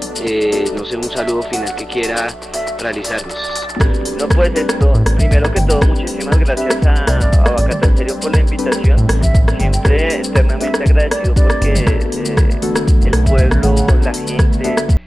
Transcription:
Already playing: B2 F#3 A3 B3 D4 F#4 A4
0.02 open hi-hat, mid tom
0.16 shaker
0.27 kick, mid tom, shaker
0.41 shaker
0.52 B3 D4 F#4 A4, open hi-hat, mid tom
0.66 shaker
0.77 kick, mid tom, shaker
0.91 shaker
1.03 open hi-hat, mid tom
1.15 E5, kick, shaker
1.27 kick, mid tom, shaker
1.41 shaker
1.53 F#5, open hi-hat, mid tom
1.66 F#5, shaker
1.78 B3 D4 F#4 A4, kick, mid tom, shaker
1.91 mid tom, shaker
2.03 open hi-hat, mid tom
2.17 mid tom, shaker
2.28 kick, mid tom, shaker
2.42 mid tom, shaker
2.53 B3 D4 F#4 A4 E5, open hi-hat, mid tom
2.67 mid tom, shaker
2.79 kick, mid tom, shaker
2.86 mid tom
2.92 mid tom, shaker
2.98 mid tom
3.04 D5, open hi-hat, mid tom
3.11 mid tom
3.18 kick, mid tom, shaker
3.24 mid tom
3.29 B3 D4 F#4 A4 D5, kick, mid tom, shaker
3.37 mid tom
3.44 mid tom, shaker
3.49 mid tom
3.56 open hi-hat, mid tom
3.62 mid tom
3.69 mid tom, shaker
3.75 mid tom
3.80 A1 G3 A3 C4 D4 G4 B4, kick, cross-stick, shaker
3.94 shaker
4.05 open hi-hat
4.19 shaker
4.30 kick, cross-stick, mid tom, shaker
4.44 shaker
4.56 C4 D4 G4 B4, open hi-hat
4.69 cross-stick, shaker
4.81 kick, shaker
4.94 A2, shaker
5.06 A1, cross-stick, open hi-hat
5.19 E5, kick, mid tom, shaker
5.31 kick, shaker
5.45 cross-stick, shaker
5.56 G1 G5, open hi-hat, mid tom
5.69 G5, shaker
5.81 A1 C4 D4 G4 B4, kick, cross-stick, shaker
5.95 shaker
6.07 open hi-hat
6.21 shaker
6.32 kick, cross-stick, mid tom, shaker
6.46 shaker
6.56 C4 D4 G4 B4 E5, open hi-hat
6.70 cross-stick, shaker
6.82 kick, shaker
6.96 shaker
7.07 C2 D5, cross-stick, open hi-hat
7.20 G1 D5, kick, shaker
7.33 kick, shaker
7.46 cross-stick, shaker
7.58 A1 D5, open hi-hat
7.71 D5, mid tom, shaker
7.83 A1 C4 D4 G4 B4, kick, cross-stick, shaker
7.97 shaker
8.09 open hi-hat
8.22 shaker
8.34 kick, cross-stick, mid tom, shaker
8.47 shaker
8.59 C4 D4 G4 B4, open hi-hat
8.72 cross-stick, shaker
8.84 kick, shaker
8.97 A2, shaker
9.09 A1, cross-stick, open hi-hat
9.22 E5, kick, mid tom, shaker
9.35 kick, shaker
9.48 cross-stick, shaker
9.59 G1 G5, open hi-hat, mid tom
9.73 G5, shaker
9.85 A1 C4 D4 G4 B4, kick, cross-stick, shaker
9.99 shaker
10.10 open hi-hat
10.24 shaker
10.35 kick, cross-stick, mid tom, shaker
10.49 shaker
10.60 C4 D4 G4 B4 E5, open hi-hat
10.74 cross-stick, shaker
10.86 kick, shaker
11.00 shaker
11.11 D5, cross-stick, open hi-hat
11.24 kick, shaker
11.36 C4 D4 G4 B4 D5, kick, shaker
11.50 cross-stick, shaker
11.61 G1, open hi-hat
11.75 mid tom, shaker
11.87 B1 D3 B3 D4 F#4 A4, kick, cross-stick, muted conga, shaker
12.01 shaker
12.12 open hi-hat
12.25 muted conga, shaker
12.37 kick, cross-stick, mid tom, high conga, shaker
12.50 muted conga, shaker
12.62 B3 D4 F#4 A4, open hi-hat, high conga, low conga
12.76 cross-stick, muted conga, shaker
12.88 kick, high conga, low conga, shaker
13.01 F#1, muted conga, shaker
13.13 B1, cross-stick, open hi-hat, high conga
13.26 E5, kick, mid tom, shaker
13.38 kick, muted conga, high conga, shaker
13.51 cross-stick, low conga, shaker
13.63 A1 F#5, open hi-hat, mid tom, muted conga, high conga
13.76 F#5, shaker
13.88 B1 B3 D4 F#4 A4, kick, cross-stick, shaker
14.02 shaker
14.14 open hi-hat
14.27 muted conga, shaker
14.39 kick, cross-stick, mid tom, high conga, shaker
14.52 muted conga, shaker
14.64 B3 D4 F#4 A4 E5, open hi-hat, high conga
14.77 cross-stick, muted conga, shaker
14.89 kick, high conga, shaker

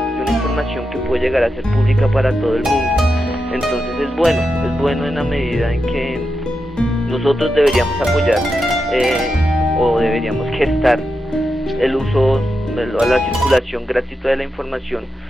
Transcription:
Already playing: D#4 F#4 G#4 A#4
0.27 A#1 A#3 D#4 F#4
0.95 D#2 D#4 F#4 A#4
1.64 G#1 G#3
1.97 B4
2.31 D#4
2.63 D#2 E4 B4 G#5
2.96 D#2 B3 G#4 D#5
3.27 B4
3.60 B3 G#4 D#5
3.93 B4
4.24 E1 E3 B3 E5
4.55 B4
4.87 B3
5.20 B1 B4
5.52 B1 G#4
5.83 B4
6.15 G#4
6.46 B4
6.77 A#1 A#3
7.10 F4
7.41 D5
7.67 A4 C6
7.73 F2 F4 G4 A#5
8.04 F2 D4 D5 F5
8.32 E4 F4 G5
8.41 D4 F5
8.50 C4 E5
8.58 D4 F5
8.69 D4 D5 F5
9.00 E4 F4 G5
9.08 D4 F5
9.15 D#4 G5
9.34 D#2 D#3
9.67 G4
9.98 A#3
10.31 A#1 G4
10.65 A#1 D#4
10.98 G4
11.32 D#4
11.66 G4
12.00 G#1 G#3
12.34 B4
12.67 D#4
12.99 D#2 E4 B4 G#5
13.31 D#2 G#4 B5
13.40 G#4 B5
13.47 G#4 B5
13.53 G#4

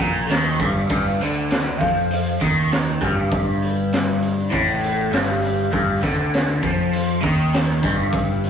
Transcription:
0.00 A#1 A#2
0.28 D#2 D#3, snare, open hi-hat
0.60 G1 G2, kick, open hi-hat
0.90 G1 G2, kick, open hi-hat
1.21 D2 D3, open hi-hat
1.51 snare, open hi-hat
1.80 F2 F3, kick, snare, open hi-hat
2.11 open hi-hat
2.40 D#2 D#3, kick, open hi-hat
2.71 snare, open hi-hat
3.01 G1 G2, kick, open hi-hat
3.32 kick, open hi-hat
3.62 open hi-hat
3.92 snare, open hi-hat
4.22 open hi-hat
4.50 A1 A2, kick, open hi-hat
4.84 open hi-hat
5.11 G1 G2, snare, open hi-hat
5.42 open hi-hat
5.72 G1 G2, kick, open hi-hat
6.02 D2 D3, kick, snare, open hi-hat
6.34 snare, open hi-hat
6.63 F2 F3, kick, open hi-hat
6.93 open hi-hat
7.21 D#2 D#3, kick, open hi-hat
7.53 snare, open hi-hat
7.83 G1 G2, kick, open hi-hat
8.13 kick, open hi-hat
8.44 open hi-hat

